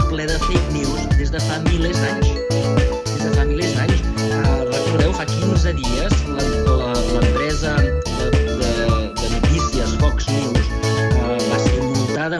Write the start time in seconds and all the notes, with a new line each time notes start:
Already playing: A3 A4
0.00 D2 A3 D4 E4 F4 D5, kick, closed hi-hat, tambourine, swell
0.27 D1 C#5, open hi-hat, tambourine
0.41 D1 D6, snare, closed hi-hat, tambourine
0.55 D2 A3 D4 E4 F4 D5, kick, snare, closed hi-hat, tambourine
0.69 D5, tambourine
0.82 D1 A3 D4 E4 F4 D5 F5, open hi-hat, tambourine
0.97 D1 F5, closed hi-hat, tambourine
1.11 A1 A4 E6, kick, closed hi-hat, tambourine
1.38 A2 A3 C#4 E4 G#4 C#5 E5, open hi-hat, tambourine
1.52 A2, closed hi-hat, tambourine
1.66 A1 A4, kick, snare, closed hi-hat, tambourine
1.80 A3 C#4 E4 A4 C#5 G#5, tambourine
1.94 A2 A4 C#5, open hi-hat, tambourine
2.08 A2 G#4 A4, closed hi-hat, tambourine
2.22 A1 A3 C#4 E4 G#4 C#5 A5, kick, closed hi-hat, tambourine
2.36 B4
2.49 A2 A3 C#4 E4 G#4 C#5 E5, open hi-hat, tambourine
2.63 A2 B4 C#5, closed hi-hat, tambourine
2.77 A1 A3 C#4 E4 G#4 A4 B4 C#5, kick, snare, closed hi-hat, tambourine
2.92 A5, tambourine
3.05 A2, open hi-hat, tambourine
3.19 A2 A3 C#4 E4 G#4 A4 C#5, closed hi-hat, tambourine
3.33 A1 A4, kick, closed hi-hat, tambourine
3.60 A2 A3 C#4 E4 G#4 C#5 E5, open hi-hat, tambourine
3.75 A2, closed hi-hat, tambourine
3.89 A1 A4, kick, snare, closed hi-hat, tambourine
4.02 A3 C#4 E4 A4 C#5 G#5, tambourine
4.16 A2 A4 C#5, open hi-hat, tambourine
4.30 A2 G#4, closed hi-hat, tambourine
4.44 A1 A3 C#4 E4 G#4 B4 C#5 A5, kick, closed hi-hat, tambourine
4.72 A2 A3 C#4 E4 G#4 C#5 E5, open hi-hat, tambourine
4.86 A2 C#5, snare, closed hi-hat, tambourine
4.99 A1 A3 C#4 E4 G#4 A4 C#5, kick, snare, closed hi-hat, tambourine
5.14 A5, tambourine
5.28 A2, open hi-hat, tambourine
5.41 A2 A3 C#4 E4 G#4 C#5, closed hi-hat, tambourine
5.55 D2 D5, kick, closed hi-hat, tambourine
5.83 D1 A3 D4 E4 F4 D5 A5, open hi-hat, tambourine
5.97 D1, closed hi-hat, tambourine
6.10 D2 D5, kick, snare, closed hi-hat, tambourine
6.25 A3 D4 E4 F4 D5, tambourine
6.39 D1 A4 F5, open hi-hat, tambourine
6.52 D1 A4 C#5, closed hi-hat, tambourine
6.66 D2 A3 D4 E4 F4 D5 D6, kick, closed hi-hat, tambourine
6.81 B4
6.94 D1 A3 D4 E4 F4 D5 A5, open hi-hat, tambourine
7.08 D1 B4 F5, closed hi-hat, tambourine
7.21 D2 A3 D4 E4 F4 B4 D5, kick, snare, closed hi-hat, tambourine
7.36 D6, tambourine
7.49 D1, open hi-hat, tambourine
7.63 D1 A3 D4 E4 F4 D5, closed hi-hat, tambourine
7.77 D2 B4 D5, kick, closed hi-hat, tambourine
8.05 D1 A3 D4 E4 F4 D5 A5, open hi-hat, tambourine
8.19 D1 A4, closed hi-hat, tambourine
8.33 D2 A4 D5, kick, snare, closed hi-hat, tambourine
8.47 A3 D4 E4 F4 D5, tambourine
8.61 D1 F4 F5, open hi-hat, tambourine
8.75 D1 C#5, closed hi-hat, tambourine
8.88 D2 A3 D4 E4 F4 D5 D6, kick, closed hi-hat, tambourine
9.16 D1 A5, open hi-hat, tambourine
9.30 D1 F5, snare, closed hi-hat, tambourine
9.43 D2 A3 D4 E4 F4 D5, kick, snare, closed hi-hat, tambourine
9.59 D6, tambourine
9.72 D1 A3 D4 E4 F4 F5, open hi-hat, tambourine
9.85 D1, closed hi-hat, tambourine
9.99 A1 A3 A4 C#6, kick, closed hi-hat, tambourine
10.27 A2 A3 C#4 E4 G#4 C#5 E5, open hi-hat, tambourine
10.41 A2, closed hi-hat, tambourine
10.55 A1 A4, kick, snare, closed hi-hat, tambourine
10.69 A3 C#4 E4 A4 C#5 G#5, tambourine
10.82 A2 A4 C#5, open hi-hat, tambourine
10.97 A2 G#4 A4, closed hi-hat, tambourine
11.10 A1 A3 C#4 E4 G#4 C#5 A5, kick, closed hi-hat, tambourine
11.24 B4
11.38 A2 A3 C#4 E4 G#4 C#5 E5, open hi-hat, tambourine
11.52 A2 B4 C#5, closed hi-hat, tambourine
11.66 A1 A3 C#4 E4 G#4 A4 B4 C#5, kick, snare, closed hi-hat, tambourine
11.81 A5, tambourine
11.94 A2, open hi-hat, tambourine
12.08 A2 A3 C#4 E4 G#4 A4 C#5, closed hi-hat, tambourine